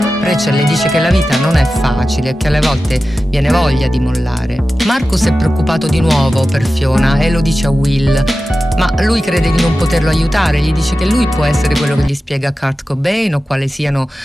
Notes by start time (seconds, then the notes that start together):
Already playing: D4 F#4
0.00 B2 G#3 B3 E4 G#4 D5, closed hi-hat
0.04 E4
0.24 E5
0.46 F#5
0.67 closed hi-hat
0.78 E5
0.89 closed hi-hat
1.11 D5, kick
1.22 closed hi-hat
1.32 C#5 E5, snare, clap
1.44 closed hi-hat
1.51 B4 F#5, kick, closed hi-hat
1.58 closed hi-hat
1.65 closed hi-hat
1.73 F#1 A3 F#4, closed hi-hat
1.79 G#4
1.98 C#2
2.41 F#1, closed hi-hat
2.52 F#1
2.63 snare, clap, closed hi-hat
2.74 F#2
2.85 A1, closed hi-hat
2.90 closed hi-hat
2.96 closed hi-hat
3.01 closed hi-hat
3.17 F#1, closed hi-hat
3.39 C#2
3.47 B1 B3 D4, closed hi-hat
3.53 A4
4.15 closed hi-hat
4.37 closed hi-hat
4.59 B1
4.69 closed hi-hat
4.80 snare, clap
4.91 closed hi-hat
5.02 B1
5.13 closed hi-hat
5.21 D2 A3 D4, closed hi-hat
5.27 F#4
5.46 D2
5.89 D2, closed hi-hat
6.00 D2
6.11 snare, clap, closed hi-hat
6.32 F#2, closed hi-hat
6.38 closed hi-hat
6.44 closed hi-hat
6.49 closed hi-hat
6.54 A2
6.65 D2, closed hi-hat
6.94 E1 G#3 B3, closed hi-hat
7.00 E4
7.63 closed hi-hat
7.74 G#1
7.85 closed hi-hat
7.90 E1
8.07 E1 D5
8.17 closed hi-hat
8.28 E5, snare, clap
8.39 closed hi-hat
8.46 E1 F#5, closed hi-hat
8.54 closed hi-hat
8.61 closed hi-hat
8.72 F#1 C#3 G#3 A3 F#4, closed hi-hat
8.94 C#2
9.37 F#1, closed hi-hat
9.48 F#1
9.59 snare, clap, closed hi-hat
9.70 F#2
9.80 A1, closed hi-hat
9.86 closed hi-hat
9.91 closed hi-hat
9.97 closed hi-hat
10.13 F#1, closed hi-hat
10.35 C#2
10.46 B1 D3 B3 F#4, closed hi-hat
11.11 closed hi-hat
11.33 closed hi-hat
11.54 B1
11.65 closed hi-hat
11.76 snare, clap
11.87 closed hi-hat
11.98 B1